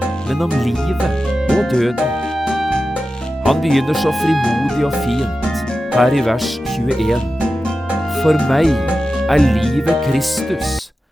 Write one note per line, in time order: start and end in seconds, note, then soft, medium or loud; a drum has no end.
0.00 0.69 F2 medium
0.00 0.25 C3 medium
0.00 0.25 D#3 medium
0.00 0.26 G#3 medium
0.00 0.26 C4 medium
0.00 0.25 F4 medium
0.00 0.25 C5 medium
0.00 cowbell loud
0.00 high conga soft
0.00 low agogo loud
0.00 long guiro medium
0.00 maracas medium
0.26 0.50 G#3 soft
0.26 0.50 C4 medium
0.26 0.50 F4 medium
0.26 0.74 G#4 medium
0.26 high conga soft
0.26 maracas soft
0.50 0.99 C3 medium
0.50 0.99 D#3 medium
0.50 0.99 G#3 medium
0.50 0.99 C4 medium
0.50 0.99 F4 medium
0.50 0.63 D#5 medium
0.50 cowbell medium
0.50 high conga loud
0.50 low agogo medium
0.50 short guiro medium
0.50 maracas medium
0.74 1.44 C#2 loud
0.74 1.23 G#4 medium
0.74 1.03 F5 loud
0.74 high conga soft
0.74 short guiro medium
0.74 maracas soft
1.00 1.25 C#5 loud
1.00 muted nylon-string guitar stroke medium
1.00 cowbell loud
1.00 high conga soft
1.00 low conga medium
1.00 low agogo loud
1.00 long guiro medium
1.00 maracas medium
1.24 1.48 G#3 soft
1.24 1.48 C4 soft
1.24 1.48 F4 medium
1.24 1.77 C5 loud
1.24 1.48 C#5 medium
1.24 high conga soft
1.24 maracas soft
1.48 2.65 D#2 medium
1.48 1.72 C#3 medium
1.48 1.73 F3 medium
1.48 1.73 G#3 medium
1.48 1.73 C4 medium
1.48 1.97 F4 medium
1.48 1.72 F4 medium
1.48 cowbell medium
1.48 high conga medium
1.48 low timbale medium
1.48 low agogo medium
1.48 short guiro medium
1.48 maracas medium
1.73 1.98 G#3 soft
1.73 1.97 C4 medium
1.73 1.97 F4 medium
1.73 2.01 F5 loud
1.73 high conga medium
1.73 short guiro medium
1.73 maracas soft
1.97 2.21 D#3 medium
1.97 2.22 A#3 medium
1.97 2.22 D#4 medium
1.97 2.46 D#4 medium
1.97 2.21 G4 medium
1.97 3.47 G5 loud
1.97 cowbell loud
1.97 high conga soft
1.97 low agogo loud
1.97 long guiro medium
1.97 maracas medium
2.22 2.46 A#3 soft
2.22 2.46 D#4 soft
2.22 2.46 G4 medium
2.22 high conga soft
2.22 low agogo medium
2.22 maracas soft
2.47 2.95 D#3 medium
2.47 2.95 A#3 medium
2.47 2.96 D#4 medium
2.47 2.95 G4 medium
2.47 2.96 G4 medium
2.47 cowbell medium
2.47 high conga loud
2.47 short guiro medium
2.47 maracas medium
2.71 3.41 C2 medium
2.71 low agogo loud
2.71 short guiro medium
2.71 maracas soft
2.96 3.21 A#4 medium
2.96 muted nylon-string guitar stroke medium
2.96 cowbell loud
2.96 high conga soft
2.96 long guiro medium
2.96 maracas medium
3.20 3.45 A#3 soft
3.20 3.45 C4 soft
3.20 3.44 E4 soft
3.20 3.69 E5 medium
3.20 high conga soft
3.20 maracas soft
3.44 4.62 F2 medium
3.44 3.69 C3 medium
3.44 3.69 E3 medium
3.44 3.70 A#3 medium
3.44 3.70 C4 medium
3.44 3.69 E4 medium
3.44 cowbell medium
3.44 high bongo loud
3.44 high conga medium
3.44 low timbale medium
3.44 low agogo loud
3.44 short guiro medium
3.44 maracas medium
3.70 3.94 A#3 soft
3.70 3.94 C4 soft
3.70 3.94 E4 medium
3.70 4.18 C5 medium
3.70 4.72 G#5 loud
3.70 low bongo medium
3.70 low agogo medium
3.70 short guiro medium
3.70 maracas soft
3.94 4.18 C3 medium
3.94 4.18 D#3 medium
3.94 4.18 G#3 medium
3.94 4.18 C4 medium
3.94 4.18 F4 medium
3.94 cowbell loud
3.94 high conga soft
3.94 low agogo loud
3.94 long guiro medium
3.94 maracas medium
4.19 4.43 G#3 soft
4.19 4.43 C4 soft
4.19 4.43 F4 medium
4.19 4.67 G#4 medium
4.19 high conga soft
4.19 maracas soft
4.43 4.92 C3 medium
4.43 4.92 D#3 medium
4.43 4.92 G#3 medium
4.43 4.92 C4 medium
4.43 4.92 F4 medium
4.43 cowbell medium
4.43 high conga loud
4.43 low agogo medium
4.43 short guiro medium
4.43 maracas medium
4.68 5.39 C#2 medium
4.68 5.17 G#4 medium
4.68 5.46 F5 loud
4.68 high conga soft
4.68 short guiro medium
4.68 maracas soft
4.93 muted nylon-string guitar stroke medium
4.93 cowbell loud
4.93 high conga soft
4.93 low conga medium
4.93 low agogo loud
4.93 long guiro medium
4.93 maracas medium
5.18 5.43 G#3 soft
5.18 5.42 C4 soft
5.18 5.42 F4 soft
5.18 5.42 C#5 medium
5.18 high conga soft
5.18 maracas soft
5.42 6.59 D#2 medium
5.42 5.67 C#3 medium
5.42 5.67 F3 medium
5.42 5.67 G#3 medium
5.42 5.67 C4 medium
5.42 5.91 F4 medium
5.42 5.66 F4 medium
5.42 5.68 D#5 medium
5.42 cowbell medium
5.42 high conga medium
5.42 low timbale medium
5.42 low agogo medium
5.42 short guiro medium
5.42 maracas medium
5.67 5.92 G#3 soft
5.67 5.92 C4 medium
5.67 5.91 F4 medium
5.67 6.39 C#5 medium
5.67 high conga medium
5.67 short guiro medium
5.67 maracas soft
5.92 6.16 D#3 medium
5.92 6.16 A#3 medium
5.92 6.40 D#4 medium
5.92 6.16 D#4 medium
5.92 6.16 G4 medium
5.92 cowbell loud
5.92 low agogo loud
5.92 long guiro medium
5.92 maracas medium
6.17 6.41 A#3 soft
6.17 6.41 D#4 soft
6.17 6.41 G4 medium
6.17 high conga soft
6.17 low agogo medium
6.17 maracas soft
6.41 6.90 D#3 medium
6.41 6.91 A#3 medium
6.41 6.91 D#4 medium
6.41 6.90 G4 medium
6.41 6.91 G4 medium
6.41 cowbell medium
6.41 high conga loud
6.41 short guiro medium
6.41 maracas medium
6.65 7.36 C2 loud
6.65 low agogo loud
6.65 short guiro medium
6.65 maracas soft
6.91 7.15 A#4 medium
6.91 muted nylon-string guitar stroke medium
6.91 cowbell loud
6.91 high conga soft
6.91 long guiro medium
6.91 maracas medium
7.15 7.40 A#3 soft
7.15 7.40 C4 soft
7.15 7.39 E4 medium
7.15 7.63 E5 medium
7.15 high conga soft
7.15 maracas soft
7.40 8.57 F2 loud
7.40 7.64 C3 medium
7.40 7.64 E3 medium
7.40 7.64 A#3 medium
7.40 7.65 C4 medium
7.40 7.64 E4 medium
7.40 cowbell medium
7.40 high conga medium
7.40 low timbale medium
7.40 low agogo loud
7.40 short guiro medium
7.40 maracas medium
7.65 7.90 A#3 soft
7.65 7.89 C4 soft
7.65 7.89 E4 medium
7.65 8.13 C5 medium
7.65 8.67 F5 loud
7.65 high conga medium
7.65 low agogo medium
7.65 short guiro medium
7.65 maracas soft
7.89 8.13 C3 medium
7.89 8.14 D#3 medium
7.89 8.14 G#3 medium
7.89 8.14 C4 medium
7.89 8.13 F4 medium
7.89 cowbell loud
7.89 high conga soft
7.89 low agogo loud
7.89 long guiro medium
7.89 maracas medium
8.14 8.39 G#3 soft
8.14 8.39 C4 soft
8.14 8.38 F4 soft
8.14 8.62 G#4 medium
8.14 high conga soft
8.14 maracas soft
8.39 8.88 C3 medium
8.39 8.88 D#3 medium
8.39 8.88 G#3 medium
8.39 8.88 C4 medium
8.39 8.88 F4 medium
8.39 cowbell medium
8.39 high conga loud
8.39 low agogo medium
8.39 short guiro medium
8.39 maracas medium
8.63 9.34 C#2 loud
8.63 9.12 G#4 medium
8.63 9.42 C#5 loud
8.63 high conga soft
8.63 short guiro medium
8.63 maracas soft
8.88 muted nylon-string guitar stroke medium
8.88 cowbell loud
8.88 high conga soft
8.88 low conga medium
8.88 low agogo loud
8.88 long guiro medium
8.88 maracas medium
9.13 9.38 G#3 soft
9.13 9.37 C4 soft
9.13 9.37 F4 medium
9.13 9.37 C#5 medium
9.13 high conga soft
9.13 maracas soft
9.37 10.55 D#2 loud
9.37 9.62 C#3 medium
9.37 9.62 F3 medium
9.37 9.62 G#3 medium
9.37 9.62 C4 medium
9.37 9.86 F4 medium
9.37 9.62 F4 medium
9.37 9.67 C5 medium
9.37 cowbell medium
9.37 high conga medium
9.37 low agogo medium
9.37 short guiro medium
9.37 maracas medium
9.63 9.87 G#3 soft
9.63 9.87 C4 medium
9.63 9.87 F4 medium
9.63 10.16 A#4 loud
9.63 high conga medium
9.63 short guiro medium
9.63 maracas soft
9.87 10.11 D#3 medium
9.87 10.12 A#3 medium
9.87 10.36 D#4 medium
9.87 10.12 D#4 medium
9.87 10.11 G4 medium
9.87 cowbell loud
9.87 high conga soft
9.87 low agogo loud
9.87 long guiro medium
9.87 maracas medium
10.12 10.36 A#3 soft
10.12 10.37 D#4 soft
10.12 10.36 G4 soft
10.12 10.40 C5 medium
10.12 high conga soft
10.12 low agogo medium
10.12 maracas soft
10.37 10.79 D#3 medium
10.37 10.79 A#3 medium
10.37 10.79 D#4 medium
10.37 10.79 G4 medium
10.37 10.66 C#5 loud
10.37 cowbell medium
10.37 high conga medium
10.37 short guiro medium
10.37 maracas medium
10.61 10.79 C2 medium
10.61 10.79 D#5 medium
10.61 high conga soft
10.61 low agogo loud
10.61 short guiro medium
10.61 maracas soft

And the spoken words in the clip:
men om livet og døden. Han begynner så frimodig og fint her i vers 21. For meg er livet Kristus